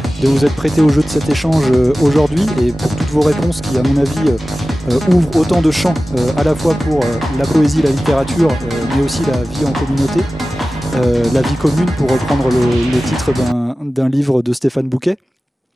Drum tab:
CC |x---------------|----------------|----------------|----------------|
HH |xxoxxxoxxxoxxxox|xxoxxxoxxxoxxxox|xxoxxxoxxxoxxxox|xxoxxxoxxxoxxxox|
TB |x-xxx-xxx-xxx-xx|x-xxx-xxx-xxx-xx|x-xxx-xxx-xxx-xx|x-xxx-xxxxxxx-xx|
CP |----------------|----------------|----------------|----------------|
SD |----o----o--o---|----o-------o---|----o----o--o---|----o-------o---|
T2 |----------------|----------------|----------------|----------------|
BD |o---o---o---o---|o---o---o---o---|o---o---o---o---|o---o---o---o---|

CC |----------------|----------------|----------------|----------------|
HH |xxoxxxoxxxoxxxox|xxoxxxoxxxoxxxox|xxoxxxoxxxoxxxox|xxoxxxoxxxoxxxox|
TB |x-xxx-xxx-xxx-xx|x-xxx-xxx-xxx-xx|x-xxx-xxx-xxx-xx|xxxxxxxxx-xxxxxx|
CP |----x-------x---|----x-------x---|----x-------x---|---xx-------x---|
SD |----o----o--o---|----o-------o---|----o----o--o---|----o-----o-o---|
T2 |--o-o--o-o--o-o-|-o-o--o-o--o-o--|o-o--o-o--o-o--o|-o--o-o--o-o--o-|
BD |o---o---o---o---|o---o---o---o---|o---o---o---o---|o---o---o---o---|